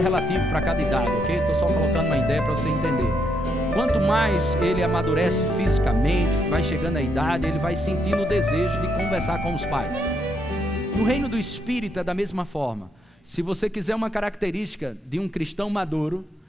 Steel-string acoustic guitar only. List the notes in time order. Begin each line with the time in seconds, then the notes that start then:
Already playing: A2 D3 A3 D4 F#4
0.35 G2
0.80 D3 G3 B3 G4
1.24 D3
1.67 D3 G3 B3 G4
2.13 A2
2.57 E3 A3 C4 E4
3.02 E2
3.45 E3 A3 C4 E4
3.71 C4 E4
3.89 D3
4.33 F#3 A3 D4 E4
4.78 A2
5.21 F#3 A3 D4 E4
5.49 D4 E4
5.67 G2
6.10 D3 G3 B3 G4
6.55 B2
6.98 C3
7.42 D3
7.85 F#3 A3 D4 E4
8.11 D4 E4
8.29 A2
8.73 F#3 A3 D4 E4
8.99 D4 E4
9.16 G2
9.59 D3 G3 B3 G4
9.86 B3 G4
10.05 D3
10.49 D3 G3 B3 G4
10.75 B3 G4
10.92 G2 B2 D3 G3 B3 G4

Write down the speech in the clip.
relativo para cada idade, ok? Estou só colocando uma ideia para você entender. Quanto mais ele amadurece fisicamente, vai chegando à idade, ele vai sentindo o desejo de conversar com os pais. No reino do espírito é da mesma forma. Se você quiser uma característica de um cristão maduro,